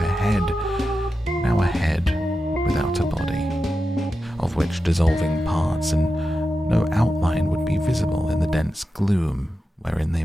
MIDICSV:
0, 0, Header, 1, 4, 480
1, 0, Start_track
1, 0, Tempo, 476190
1, 1275, Time_signature, 4, 2, 24, 8
1, 10271, End_track
2, 0, Start_track
2, 0, Title_t, "Tonewheel organ"
2, 0, Program_c, 0, 16
2, 0, Note_on_c, 0, 68, 104
2, 642, Note_on_c, 0, 67, 102
2, 694, Note_off_c, 0, 68, 0
2, 1088, Note_off_c, 0, 67, 0
2, 1278, Note_on_c, 0, 65, 104
2, 1723, Note_off_c, 0, 65, 0
2, 2083, Note_on_c, 0, 63, 85
2, 2576, Note_off_c, 0, 63, 0
2, 2583, Note_on_c, 0, 65, 122
2, 3058, Note_on_c, 0, 63, 87
2, 3066, Note_off_c, 0, 65, 0
2, 3123, Note_off_c, 0, 63, 0
2, 3212, Note_on_c, 0, 61, 79
2, 4124, Note_off_c, 0, 61, 0
2, 5118, Note_on_c, 0, 63, 78
2, 8665, Note_off_c, 0, 63, 0
2, 10271, End_track
3, 0, Start_track
3, 0, Title_t, "Tonewheel organ"
3, 0, Program_c, 1, 16
3, 0, Note_on_c, 1, 31, 80
3, 300, Note_off_c, 1, 31, 0
3, 314, Note_on_c, 1, 32, 80
3, 780, Note_off_c, 1, 32, 0
3, 788, Note_on_c, 1, 34, 78
3, 1257, Note_off_c, 1, 34, 0
3, 1269, Note_on_c, 1, 39, 82
3, 1426, Note_on_c, 1, 36, 50
3, 1427, Note_off_c, 1, 39, 0
3, 1590, Note_off_c, 1, 36, 0
3, 1591, Note_on_c, 1, 32, 61
3, 1742, Note_off_c, 1, 32, 0
3, 1750, Note_on_c, 1, 41, 85
3, 2218, Note_off_c, 1, 41, 0
3, 2227, Note_on_c, 1, 42, 77
3, 2386, Note_off_c, 1, 42, 0
3, 2390, Note_on_c, 1, 39, 48
3, 2550, Note_on_c, 1, 36, 63
3, 2553, Note_off_c, 1, 39, 0
3, 2702, Note_off_c, 1, 36, 0
3, 2708, Note_on_c, 1, 44, 86
3, 2858, Note_on_c, 1, 42, 53
3, 2867, Note_off_c, 1, 44, 0
3, 3016, Note_on_c, 1, 39, 57
3, 3027, Note_off_c, 1, 42, 0
3, 3174, Note_off_c, 1, 39, 0
3, 3186, Note_on_c, 1, 39, 85
3, 3656, Note_off_c, 1, 39, 0
3, 3667, Note_on_c, 1, 43, 83
3, 4137, Note_off_c, 1, 43, 0
3, 4147, Note_on_c, 1, 46, 77
3, 4617, Note_off_c, 1, 46, 0
3, 4631, Note_on_c, 1, 41, 82
3, 5099, Note_off_c, 1, 41, 0
3, 5105, Note_on_c, 1, 39, 87
3, 8652, Note_off_c, 1, 39, 0
3, 10271, End_track
4, 0, Start_track
4, 0, Title_t, "Drums"
4, 172, Note_on_c, 9, 51, 44
4, 273, Note_off_c, 9, 51, 0
4, 317, Note_on_c, 9, 36, 23
4, 321, Note_on_c, 9, 51, 65
4, 418, Note_off_c, 9, 36, 0
4, 422, Note_off_c, 9, 51, 0
4, 795, Note_on_c, 9, 36, 23
4, 798, Note_on_c, 9, 38, 62
4, 799, Note_on_c, 9, 44, 63
4, 799, Note_on_c, 9, 51, 67
4, 896, Note_off_c, 9, 36, 0
4, 899, Note_off_c, 9, 38, 0
4, 900, Note_off_c, 9, 44, 0
4, 900, Note_off_c, 9, 51, 0
4, 1125, Note_on_c, 9, 51, 44
4, 1226, Note_off_c, 9, 51, 0
4, 1272, Note_on_c, 9, 51, 56
4, 1273, Note_on_c, 9, 36, 20
4, 1373, Note_off_c, 9, 51, 0
4, 1374, Note_off_c, 9, 36, 0
4, 1600, Note_on_c, 9, 51, 42
4, 1701, Note_off_c, 9, 51, 0
4, 1756, Note_on_c, 9, 36, 21
4, 1760, Note_on_c, 9, 38, 63
4, 1761, Note_on_c, 9, 44, 51
4, 1761, Note_on_c, 9, 51, 59
4, 1856, Note_off_c, 9, 36, 0
4, 1861, Note_off_c, 9, 38, 0
4, 1862, Note_off_c, 9, 44, 0
4, 1862, Note_off_c, 9, 51, 0
4, 2079, Note_on_c, 9, 36, 80
4, 2084, Note_on_c, 9, 51, 69
4, 2180, Note_off_c, 9, 36, 0
4, 2185, Note_off_c, 9, 51, 0
4, 2714, Note_on_c, 9, 36, 24
4, 2717, Note_on_c, 9, 38, 62
4, 2718, Note_on_c, 9, 44, 55
4, 2718, Note_on_c, 9, 51, 60
4, 2815, Note_off_c, 9, 36, 0
4, 2818, Note_off_c, 9, 38, 0
4, 2819, Note_off_c, 9, 44, 0
4, 2819, Note_off_c, 9, 51, 0
4, 3041, Note_on_c, 9, 51, 46
4, 3142, Note_off_c, 9, 51, 0
4, 3193, Note_on_c, 9, 36, 17
4, 3194, Note_on_c, 9, 51, 57
4, 3293, Note_off_c, 9, 36, 0
4, 3295, Note_off_c, 9, 51, 0
4, 3520, Note_on_c, 9, 38, 41
4, 3621, Note_off_c, 9, 38, 0
4, 3666, Note_on_c, 9, 38, 62
4, 3667, Note_on_c, 9, 44, 54
4, 3667, Note_on_c, 9, 51, 70
4, 3671, Note_on_c, 9, 36, 21
4, 3767, Note_off_c, 9, 38, 0
4, 3768, Note_off_c, 9, 44, 0
4, 3768, Note_off_c, 9, 51, 0
4, 3771, Note_off_c, 9, 36, 0
4, 4000, Note_on_c, 9, 38, 57
4, 4101, Note_off_c, 9, 38, 0
4, 4153, Note_on_c, 9, 36, 22
4, 4155, Note_on_c, 9, 51, 57
4, 4253, Note_off_c, 9, 36, 0
4, 4256, Note_off_c, 9, 51, 0
4, 4633, Note_on_c, 9, 36, 22
4, 4636, Note_on_c, 9, 38, 63
4, 4637, Note_on_c, 9, 44, 52
4, 4637, Note_on_c, 9, 51, 68
4, 4734, Note_off_c, 9, 36, 0
4, 4737, Note_off_c, 9, 38, 0
4, 4738, Note_off_c, 9, 44, 0
4, 4738, Note_off_c, 9, 51, 0
4, 4954, Note_on_c, 9, 51, 47
4, 5055, Note_off_c, 9, 51, 0
4, 5107, Note_on_c, 9, 49, 59
4, 5110, Note_on_c, 9, 36, 56
4, 5208, Note_off_c, 9, 49, 0
4, 5211, Note_off_c, 9, 36, 0
4, 10271, End_track
0, 0, End_of_file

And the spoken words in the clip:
a head, now a head without a body, of which dissolving parts and no outline would be visible in the dense gloom wherein they